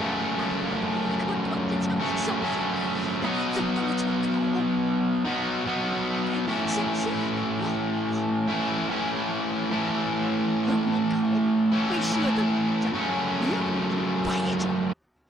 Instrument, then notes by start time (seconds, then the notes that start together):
distorted electric guitar
Already playing: F#2
0.00 C#3 F#3 A3 C#4
2.00 F#2 C#3 F#3 A3 C#4
2.41 F#2 C#3 F#3 A3 C#4
3.22 B2 F#3 B3 D#4
5.25 B2 F#3 B3 D#4
5.65 B2 F#3 B3 D#4
6.47 A2 E3 A3 C#4 E4
8.48 A2 E3 A3 C#4 E4
8.89 A2 E3 A3 C#4 E4
9.70 A2 E3 A3 C#4 E4
11.72 A2 E3 A3 C#4 E4
12.11 A2 E3 A3 C#4 E4
12.93 F#2 C#3 F#3 A3 C#4